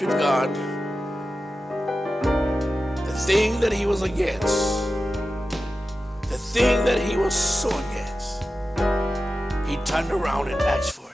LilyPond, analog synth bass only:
\new Staff \with { instrumentName = "Analog synth bass" } { \clef bass \time 6/8 \key g \phrygian \tempo 4. = 55 r2. | c,2 bes,,8 a,,8 | aes,,2~ aes,,8 aes,,8 | g,,2 f,,8 aes,,8 |
g,,2~ g,,8 des,8 | }